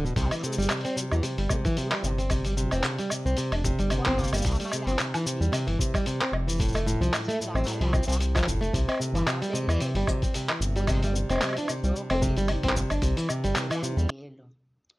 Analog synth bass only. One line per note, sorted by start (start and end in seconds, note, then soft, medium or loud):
0.00 0.11 D1 medium
0.16 0.28 C2 medium
0.58 0.67 G1 medium
1.12 1.21 E2 loud
1.38 1.47 G1 medium
2.03 2.67 G1 medium
2.72 2.81 F1 medium
3.25 3.35 C2 loud
3.51 3.72 F1 medium
3.79 4.00 G1 medium
4.06 4.27 G1 loud
4.32 4.42 G1 medium
4.45 4.57 C2 loud
4.86 4.96 G1 medium
5.40 5.50 E2 loud
5.67 5.76 G1 medium
6.32 6.96 F1 medium
7.00 7.10 C2 medium
7.54 7.64 A1 loud
7.80 8.01 C2 medium
8.08 8.43 C2 medium
8.47 8.59 F1 loud
8.60 8.70 F1 medium
8.73 8.85 C2 loud
9.13 9.23 G1 medium
9.68 9.77 E2 loud
9.94 10.04 G1 loud
10.60 11.24 G1 medium
11.29 11.39 F1 medium
11.83 11.92 C2 loud
12.10 12.30 F1 medium
12.37 12.57 G1 medium
12.63 12.84 G1 loud
12.91 13.00 G1 loud
13.02 13.14 C2 loud
13.44 13.53 G1 medium
13.97 14.06 E2 loud